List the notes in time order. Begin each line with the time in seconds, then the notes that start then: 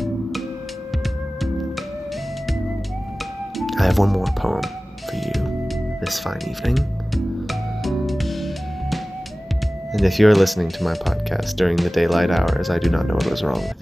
Already playing: G3 B3 D5
0.00 A1 C4 E4
0.35 C5, cross-stick, closed hi-hat
0.69 closed hi-hat
0.94 E2, kick
1.05 D2, kick, closed hi-hat
1.41 D2 F#3 A3 C4 E4, kick, closed hi-hat
1.77 D5, cross-stick, closed hi-hat
2.12 F#1, open hi-hat
2.17 E5
2.37 closed hi-hat
2.48 G1 A3 B3 D4 E4, kick, closed hi-hat
2.84 G5, closed hi-hat
3.08 F#1
3.20 cross-stick, closed hi-hat
3.54 A3 A#3 D4 E4, closed hi-hat
3.60 B3 A5
3.79 G1 A5, kick
3.90 kick, closed hi-hat
3.94 G5
4.26 kick, closed hi-hat
4.32 F#5
4.63 cross-stick, closed hi-hat
4.98 E5, open hi-hat
5.23 closed hi-hat
5.34 E1 G3 B3 D4 F#4, kick, closed hi-hat
5.70 E1, closed hi-hat
6.06 cross-stick, closed hi-hat
6.41 closed hi-hat
6.65 E1, kick
6.76 A1, kick, closed hi-hat
7.12 G1 G3 B3 C#4 E4, kick, closed hi-hat
7.49 A1 E5 F#5, cross-stick, closed hi-hat
7.83 C#2 G3 B3 C#4 F#4 D5 B5, closed hi-hat
8.09 closed hi-hat
8.20 D2 F#3 A3 C#4 E4, kick, closed hi-hat, crash
8.56 F#5, closed hi-hat
8.80 C#2
8.92 snare, closed hi-hat
9.26 E5, closed hi-hat
9.51 D2, kick
9.62 kick, closed hi-hat
9.98 kick, closed hi-hat
10.35 snare, closed hi-hat
10.70 D5, open hi-hat
10.95 closed hi-hat
11.06 A1 D5, kick, closed hi-hat
11.43 G1, closed hi-hat
11.77 C5, snare, closed hi-hat
12.12 F#3 A3 C4 E4, closed hi-hat
12.37 G1, kick
12.48 D2, kick, closed hi-hat
12.84 C2 F#3 A3 C4 E4, kick, closed hi-hat
13.20 D5, snare, closed hi-hat
13.55 F#1 E5, open hi-hat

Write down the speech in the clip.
I have one more poem for you this fine evening. And if you're listening to my podcast during the daylight hours, I do not know what was wrong with